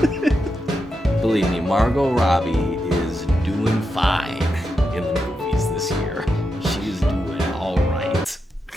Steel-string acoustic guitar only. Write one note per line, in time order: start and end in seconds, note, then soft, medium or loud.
0.00 0.16 E3 medium
0.00 0.17 A3 medium
0.00 0.16 C#4 medium
0.00 0.15 E4 medium
0.16 0.29 A3 medium
0.16 0.29 C#4 medium
0.16 0.30 E4 medium
0.30 0.54 A2 medium
0.30 0.54 E3 medium
0.30 0.54 A3 medium
0.30 0.54 C#4 medium
0.30 0.53 E4 medium
0.54 0.67 A3 soft
0.54 0.68 C#4 soft
0.54 0.68 E4 medium
0.68 0.91 E3 medium
0.68 0.91 A3 medium
0.68 0.91 C#4 medium
0.68 0.90 E4 medium
0.92 1.05 A3 soft
0.92 1.06 C#4 medium
0.92 1.05 E4 medium
1.06 1.29 A2 medium
1.06 1.29 E3 medium
1.06 1.29 A3 medium
1.06 1.28 C#4 medium
1.06 1.27 E4 medium
1.28 1.41 A3 soft
1.28 1.42 C#4 soft
1.28 1.42 E4 medium
1.42 1.66 E3 medium
1.42 1.66 A3 medium
1.42 1.66 C#4 medium
1.42 1.65 E4 medium
1.66 1.80 A3 soft
1.66 1.80 C#4 soft
1.66 1.80 E4 medium
1.80 2.03 A2 medium
1.80 2.04 E3 medium
1.80 2.04 A3 medium
1.80 2.03 C#4 medium
1.80 2.02 E4 medium
2.03 2.16 A3 soft
2.03 2.16 C#4 soft
2.03 2.17 E4 medium
2.16 2.40 E3 medium
2.16 2.40 A3 medium
2.16 2.40 C#4 medium
2.16 2.39 E4 medium
2.40 2.53 A3 soft
2.40 2.53 C#4 medium
2.40 2.53 E4 medium
2.53 2.77 A2 medium
2.53 2.78 E3 medium
2.53 2.78 A3 medium
2.53 2.77 C#4 medium
2.53 2.76 E4 medium
2.77 2.90 A3 soft
2.77 2.91 C#4 medium
2.77 2.91 E4 medium
2.91 3.15 E3 medium
2.91 3.15 A3 medium
2.91 3.14 C#4 medium
2.91 3.13 E4 medium
3.14 3.28 A3 medium
3.14 3.28 C#4 medium
3.14 3.28 E4 medium
3.28 3.52 A2 medium
3.28 3.52 E3 medium
3.28 3.52 A3 medium
3.28 3.51 C#4 loud
3.28 3.50 E4 medium
3.51 3.65 A3 medium
3.51 3.65 C#4 medium
3.51 3.66 E4 medium
3.65 3.89 E3 medium
3.65 3.89 A3 medium
3.65 3.88 C#4 medium
3.65 3.87 E4 medium
3.88 4.02 A3 soft
3.88 4.02 C#4 medium
3.88 4.02 E4 medium
4.02 4.26 A2 medium
4.02 4.27 E3 medium
4.02 4.27 A3 medium
4.02 4.26 C#4 medium
4.02 4.25 E4 medium
4.26 4.39 A3 soft
4.26 4.39 C#4 soft
4.26 4.40 E4 medium
4.39 4.64 E3 medium
4.39 4.63 A3 medium
4.39 4.63 C#4 medium
4.39 4.62 E4 medium
4.63 4.77 A3 soft
4.63 4.78 C#4 medium
4.63 4.77 E4 medium
4.77 5.01 D3 medium
4.77 5.02 A3 medium
4.77 5.01 D4 medium
4.77 5.00 F#4 medium
5.02 5.14 A3 soft
5.02 5.15 D4 soft
5.02 5.15 F#4 medium
5.15 5.39 D3 medium
5.15 5.39 A3 medium
5.15 5.38 D4 medium
5.15 5.38 F#4 medium
5.39 5.51 A3 soft
5.39 5.52 D4 medium
5.39 5.52 F#4 medium
5.52 5.76 D3 medium
5.52 5.76 A3 medium
5.52 5.76 D4 medium
5.52 5.75 F#4 medium
5.76 5.89 A3 soft
5.76 5.90 D4 medium
5.76 5.90 F#4 medium
5.90 6.14 D3 medium
5.90 6.14 A3 medium
5.90 6.14 D4 medium
5.90 6.13 F#4 medium
6.14 6.26 A3 medium
6.14 6.28 D4 medium
6.14 6.27 F#4 medium
6.27 6.51 A2 medium
6.27 6.51 E3 medium
6.27 6.51 A3 medium
6.27 6.51 C#4 medium
6.27 6.50 E4 loud
6.51 6.64 A3 soft
6.51 6.64 C#4 medium
6.51 6.65 E4 medium
6.64 6.88 E3 medium
6.64 6.89 A3 medium
6.64 6.88 C#4 medium
6.64 6.87 E4 medium
6.88 7.02 A3 medium
6.88 7.02 C#4 medium
6.88 7.02 E4 medium
7.02 7.26 A2 medium
7.02 7.26 E3 medium
7.02 7.25 A3 medium
7.02 7.25 C#4 medium
7.02 7.24 E4 medium
7.25 7.39 A3 soft
7.25 7.39 C#4 soft
7.25 7.39 E4 medium
7.39 7.63 E3 medium
7.39 7.63 A3 medium
7.39 7.62 C#4 medium
7.39 7.61 E4 medium
7.63 7.76 A3 medium
7.63 7.76 C#4 medium
7.63 7.76 E4 medium
7.76 8.00 A2 medium
7.76 8.00 E3 medium
7.76 8.00 A3 medium
7.76 8.00 C#4 medium
7.76 7.98 E4 medium
8.00 8.13 A3 soft
8.00 8.13 C#4 soft
8.00 8.14 E4 medium
8.14 8.25 E3 medium
8.14 8.25 A3 medium
8.14 8.25 C#4 medium
8.14 8.25 E4 medium